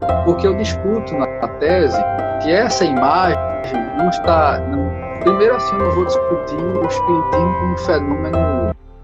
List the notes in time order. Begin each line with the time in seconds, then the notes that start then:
Already playing: C2 G2 C3 C5 D5
0.02 F5
0.09 E5, tabla na, tabla ge
0.25 C3
0.36 tabla ge
0.62 tabla tin, tabla ge
0.84 C3, tabla na
1.14 tabla na
1.41 tabla na
1.45 C2
1.66 G5, tabla tin, tabla ge
1.93 F5, tabla na
2.05 G2
2.18 E5, tabla te
2.31 tabla te
2.45 tabla ke
2.58 tabla te
2.66 C3
2.70 G5, tabla na
2.96 F5, tabla na
3.23 C3 E5, tabla na, tabla ge
3.50 tabla te
3.74 G5, tabla te
3.86 C2, tabla te
3.99 F5, tabla ke
4.14 tabla te
4.24 G2 E5, tabla na, tabla ge
4.51 tabla ge
4.77 tabla tin, tabla ge
4.83 C3
5.02 tabla na
5.16 tabla ke
5.21 E5
5.27 D5, tabla na
5.42 C3
5.54 tabla na
5.79 C5, tabla tin, tabla ge
5.85 C5
5.93 C5
5.99 C2 C5
6.06 C5, tabla na
6.15 C5
6.31 tabla te
6.43 tabla te
6.56 C5, tabla ke
6.63 G2
6.69 tabla te
6.75 C5
6.82 B4, tabla na
7.07 tabla na
7.23 C3
7.32 C5, tabla na, tabla ge
7.59 tabla ge
7.80 C3
7.85 tabla na, tabla ge
8.10 tabla ge
8.33 E5, tabla na, tabla ge
8.42 C2
8.61 tabla ge